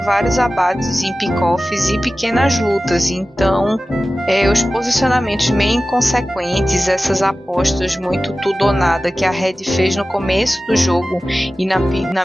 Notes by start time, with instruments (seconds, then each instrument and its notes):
Already playing: bandoneon F5
0.20 grand piano A#1 A#2 C#3 F3 A#3 F4, double bass A#1
0.50 bandoneon G5
0.73 grand piano F1 F2 C#3 F3 A#3 F4, double bass F1
0.78 bandoneon A5
1.03 bandoneon G5
1.26 grand piano F2 D#3 F3 A3 C4 F4, double bass F2
1.30 bandoneon F5
1.57 bandoneon D#5
1.78 grand piano C2 C3 D#3 A3 C4 F4
1.83 double bass C2
2.09 bandoneon D5
2.24 bandoneon F5
2.32 double bass F2, grand piano F2 D#3 F3 A3 C4 F4
2.84 double bass C2, grand piano C2 C3 D#3 A3 C4 F4
3.37 grand piano A#1 A#2 D3 A#3 C4 F4, double bass A#1
3.66 bandoneon D5
3.78 bandoneon C5
3.89 grand piano F1 F2 D3 A#3 C4 F4, double bass F1, bandoneon E5
4.17 bandoneon F5
4.41 grand piano A#1 A#2 D3 A#3 C4 F4, double bass A#1
4.71 bandoneon G5
4.94 grand piano F1 F2 D3 A#3 C4 F4, double bass F1, bandoneon A5
5.22 double bass A#1, bandoneon A#5
5.26 grand piano A1
5.33 grand piano A#1
5.39 grand piano B1
5.46 double bass C2, grand piano C2 C3 F3 A3 C4 A4
5.50 bandoneon A5
5.76 bandoneon A5
5.99 grand piano C2 C3 F3 A3 C4 A4, double bass C2
6.29 bandoneon F5
6.43 bandoneon G5
6.52 grand piano C2 C3 E3 G3 C4 G4, double bass C2
7.04 double bass G1, grand piano G1 G2 E3 G3 C4 G4
7.57 grand piano C2 C3 D3 G3 C4 G4, double bass C2, string section G3 C4 D4
7.88 bandoneon E5
8.02 bandoneon D5
8.09 grand piano G1 G2 D3 G3 C4 G4, double bass G1, string section G3 C4 D4
8.14 bandoneon F5
8.38 bandoneon G5
8.62 grand piano C2 C3 D3 G3 C4 G4, double bass C2, string section G3 C4 D4
8.90 bandoneon A5
9.15 double bass G1, grand piano G1 G2 D3 G3 C4 G4, string section G3 C4 D4
9.66 grand piano F2 C3 F3 A3 F4, double bass F2, string section A3 C4 F4
9.96 bandoneon G5
10.09 bandoneon F5
10.18 grand piano C2 C3 F3 A3 F4, double bass C2, string section A3 C4 F4, bandoneon A5
10.47 bandoneon A#5
10.69 grand piano F2 C3 F3 A3 F4, double bass F2, string section A3 C4 F4
11.02 bandoneon C6
11.22 grand piano C2 C3 F3 A3 F4, double bass C2, string section A3 C4 F4
11.74 grand piano C2 C3 F3 G3 F4, double bass C2, string section G3 C4 F4
12.03 bandoneon F5